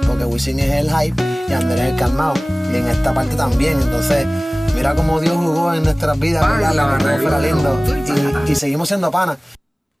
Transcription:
Already playing: tenor saxophone C#4
0.02 fretless electric bass C#2, kick, closed hi-hat
0.32 closed hi-hat
0.61 fretless electric bass B1, kick, closed hi-hat
0.91 closed hi-hat
1.18 fretless electric bass B2, tenor saxophone F#4, snare, closed hi-hat
1.48 fretless electric bass F#2, tenor saxophone E4, closed hi-hat
1.77 fretless electric bass B1, tenor saxophone F#4, closed hi-hat
2.06 tenor saxophone C#4, kick, closed hi-hat
2.35 tenor saxophone D#4, snare, closed hi-hat
2.49 fretless electric bass F#2
2.64 closed hi-hat
2.78 fretless electric bass B1
2.93 kick, snare, closed hi-hat
3.21 fretless electric bass G#1, closed hi-hat
3.27 tenor saxophone B3
3.51 fretless electric bass C#2, tenor saxophone C#4, kick, closed hi-hat
3.65 fretless electric bass B1
3.81 kick, closed hi-hat
3.85 tenor saxophone D#4
4.11 tenor saxophone E4, snare, closed hi-hat
4.24 fretless electric bass F#2
4.39 closed hi-hat
4.53 fretless electric bass G#1
4.68 tenor saxophone D#4, kick, snare, closed hi-hat
4.82 fretless electric bass C#2
4.97 kick, closed hi-hat
5.26 tenor saxophone C#4, snare, closed hi-hat
5.56 closed hi-hat
5.84 fretless electric bass G#1, kick, closed hi-hat
6.13 closed hi-hat
6.40 fretless electric bass G#1, tonewheel organ C#3 F#3 B3 D#5, tenor saxophone D#4, kick, closed hi-hat
6.71 closed hi-hat
6.92 tenor saxophone F#4
6.97 fretless electric bass G#2, tenor saxophone E4, snare, closed hi-hat
7.29 fretless electric bass D#2, closed hi-hat
7.55 fretless electric bass G#1, tenor saxophone F#4
7.59 closed hi-hat
7.87 kick, closed hi-hat
8.13 tenor saxophone G#4, snare, closed hi-hat
8.32 fretless electric bass D#2
8.46 closed hi-hat

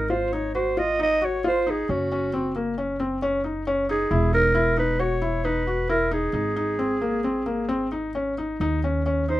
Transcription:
Already playing: upright bass G#1, clarinet A#4
0.10 felt piano F4, clarinet C5
0.33 felt piano D#4, clarinet C#5
0.55 felt piano F#4, clarinet C5
0.77 felt piano F4, clarinet D#5
0.99 felt piano D#4, clarinet D#5
1.22 felt piano F#4, clarinet C#5
1.44 felt piano F4, clarinet C5
1.67 felt piano D#4, clarinet G#4
1.89 upright bass F#1, felt piano C#4, clarinet F#4
2.12 felt piano C#4
2.33 felt piano C4
2.56 felt piano A#3
2.78 felt piano C#4
3.00 felt piano C4
3.22 felt piano C#4
3.44 felt piano D#4
3.67 felt piano C#4
3.89 felt piano D#4, clarinet G#4
4.11 upright bass E1, felt piano E4
4.33 felt piano D#4, clarinet A#4
4.55 felt piano E4
4.77 felt piano D#4, clarinet B4
4.99 felt piano F#4, clarinet C#5
5.22 felt piano E4
5.45 felt piano D#4, clarinet B4
5.67 felt piano F#4
5.89 felt piano E4, clarinet A#4
6.11 felt piano D#4, clarinet G#4
6.33 upright bass G#1, felt piano D#4
6.56 felt piano D#4
6.79 felt piano C4
7.01 felt piano A#3
7.24 felt piano C4
7.46 felt piano A#3
7.69 felt piano C4
7.92 felt piano D#4
8.15 felt piano C#4
8.38 felt piano D#4
8.60 upright bass D#2, felt piano D#4
8.84 felt piano C#4
9.06 felt piano C#4
9.29 felt piano D#4, clarinet C5

